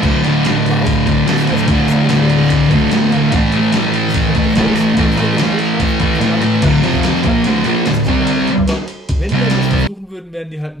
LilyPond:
<<
  \new Staff \with { instrumentName = "Distorted electric guitar" } { \clef bass \time 4/4 \key d \minor \tempo 4 = 145 <d, a, d>8 <a, d>8 <d, a, d>4. <a, d>8 <d, a, d>8 <a, d>8 | <d, a, d>8 <a, d>8 <d, a, d>4. <a, d>8 <d, a, d>8 <a, d>8 | <a, e a>8 <e a>8 <a, e a>4. <e a>8 <a, e a>8 <e a>8 | <a, e a>8 <e a>8 <a, e a>4. <e a>8 <a, e a>8 <e a>8 |
<d, a, d>8 <f, c f>4 <bes, f bes>8 <d, a, d>8 <bes, f bes>8 <d, a,>8 <c g c'>8~ | <c g c'>8 r2 <c g c'>4. | }
  \new DrumStaff \with { instrumentName = "Drums" } \drummode { \time 4/4 <cymc bd>8 cymr8 <cymr sn>16 sn16 cymr8 <bd cymr>8 <bd cymr>8 <cymr sn>8 cymr8 | <bd cymr>8 cymr8 <cymr sn>8 cymr8 <bd cymr>8 <bd cymr>8 <cymr sn>8 cymr8 | <bd cymr>8 cymr8 <cymr sn>16 sn16 cymr8 <bd cymr>8 <bd cymr>8 <cymr sn>8 cymr8 | <bd cymr>8 cymr8 <cymr sn>8 cymr8 <bd cymr>8 <bd cymr>8 cymr8 cymr8 |
<cymc bd cymr>8 cymr16 bd16 <cymr sn>8 <bd cymr>8 cymr8 cymr8 <cymr sn>8 <bd cymr>8 | cymr8 cymr16 bd16 <cymr sn>8 cymr8 <bd cymr>8 cymr8 <cymr sn>8 <bd cymr>8 | }
>>